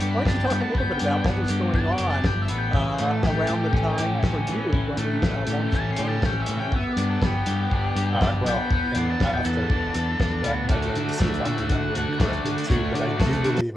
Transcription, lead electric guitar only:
0.11 0.28 B5 medium
0.28 0.45 A5 medium
0.45 0.60 G5 medium
0.60 0.78 A5 medium
0.78 1.25 G5 medium
1.75 1.91 A5 loud
1.93 2.08 D6 medium
2.10 2.27 A5 medium
2.27 2.42 G5 medium
2.42 2.58 E5 medium
2.58 2.74 G5 medium
2.76 2.92 E5 medium
2.94 3.09 C5 medium
3.10 3.25 A4 medium
3.25 4.21 G4 medium
5.75 5.90 A5 loud
5.92 6.07 C6 medium
6.09 6.24 A5 medium
6.26 6.42 G5 medium
6.42 6.59 E5 medium
6.59 6.74 G5 medium
6.76 6.93 E5 medium
6.93 7.07 D5 medium
7.10 7.24 A4 medium
7.26 8.20 G4 loud
8.48 8.95 G5 medium
8.98 9.10 C6 medium
9.10 9.33 A5 medium
9.34 9.46 G5 medium
9.45 10.66 A5 medium
10.70 11.21 A4 loud
11.19 11.63 E5 medium
11.64 11.69 E5 medium
11.69 12.21 F#5 loud
12.19 12.67 D5 loud
12.67 12.94 C#5 loud
12.94 13.17 D5 medium
13.20 13.61 A4 medium

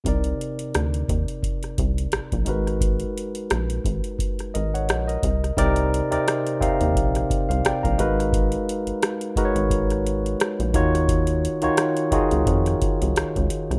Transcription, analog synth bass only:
0.06 0.34 C2 medium
0.76 1.04 D2 medium
1.09 1.25 D#2 medium
1.79 2.07 C2 medium
2.14 2.21 A#1 soft
2.33 2.45 A#1 medium
2.47 3.04 G#1 medium
3.51 3.80 A#1 medium
3.85 4.01 G#1 medium
4.56 4.91 G#1 medium
4.90 5.18 A#1 medium
5.24 5.52 C2 medium
5.57 6.02 C2 medium
6.13 6.18 D#2 soft
6.61 6.69 D#2 soft
6.81 6.97 D#2 medium
6.95 7.24 A#1 medium
7.50 7.62 C2 medium
7.66 7.73 A#1 soft
7.85 7.97 A#1 medium
7.99 8.56 G#1 medium
8.87 8.93 G#1 soft
9.37 9.44 G#1 soft
9.55 10.36 G#1 medium
10.60 10.76 A#1 medium
10.75 11.48 D#2 medium
11.64 11.70 C#2 soft
12.13 12.20 C#2 soft
12.32 12.45 C#2 medium
12.47 12.75 F2 medium
13.02 13.14 C2 medium
13.36 13.48 C#2 medium
13.71 13.78 C2 medium

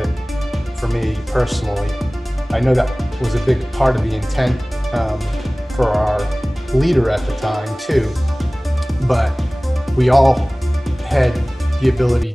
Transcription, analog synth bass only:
0.29 0.45 G1 loud
0.78 0.94 G1 medium
1.27 1.44 G1 medium
1.76 1.93 G1 loud
2.26 2.42 G1 loud
2.75 2.91 G1 medium
3.24 3.40 G1 medium
3.73 3.90 G1 loud
4.22 4.39 G1 loud
4.71 4.88 G1 medium
5.21 5.37 G1 medium
5.70 5.86 G1 medium
6.19 6.36 G1 loud
6.68 6.85 G1 medium
7.17 7.34 G1 medium
8.16 8.32 D2 loud
8.65 8.81 D2 medium
9.14 9.31 D2 loud
9.63 9.80 D2 medium
10.12 10.29 D2 loud
10.62 10.78 D2 medium
11.11 11.27 D2 loud
11.60 11.76 D2 loud
12.09 12.23 D2 loud

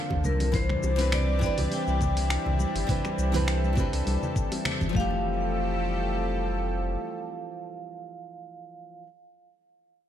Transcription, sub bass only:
0.11 0.26 D2 medium
0.24 0.76 C2 loud
0.83 1.50 C2 loud
1.58 1.67 C2 loud
1.87 2.38 C2 medium
2.46 2.65 C2 medium
2.75 2.85 G1 medium
3.18 3.85 C2 loud
3.93 4.02 C2 loud
4.07 4.17 C2 loud
4.81 4.91 G1 medium
4.95 6.97 F1 medium

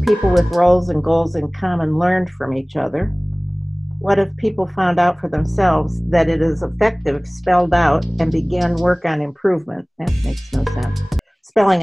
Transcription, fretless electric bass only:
0.23 0.32 A1 medium
0.36 0.47 A1 loud
0.66 2.99 G1 medium
3.01 5.34 G1 medium
5.37 7.70 A#1 medium
7.73 8.90 A#1 medium
10.08 10.18 G1 loud
10.54 11.03 G1 medium
11.12 11.19 G1 medium

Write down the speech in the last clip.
people with roles and goals in common learned from each other? What if people found out for themselves that it is effective, spelled out, and began work on improvement? That makes no sense. Spelling